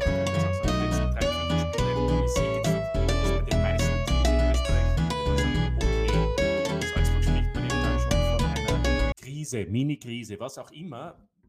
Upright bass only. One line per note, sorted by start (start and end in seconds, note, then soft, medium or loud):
0.05 0.52 F#2 medium
0.63 1.09 B1 medium
1.20 1.67 E2 medium
1.78 2.25 B1 medium
2.36 2.82 A1 medium
2.94 3.41 E1 medium
3.52 3.98 E1 medium
4.10 4.56 B1 medium
4.69 4.91 E1 medium
4.97 5.21 D2 medium
5.26 5.50 C#2 medium
5.54 5.78 B1 medium
5.83 6.29 A1 medium
6.40 6.86 E2 medium
6.96 7.43 E1 medium
7.55 8.01 B1 medium
8.11 8.35 E1 medium
8.40 8.65 C#2 medium
8.68 8.94 B1 medium
8.98 9.12 A1 medium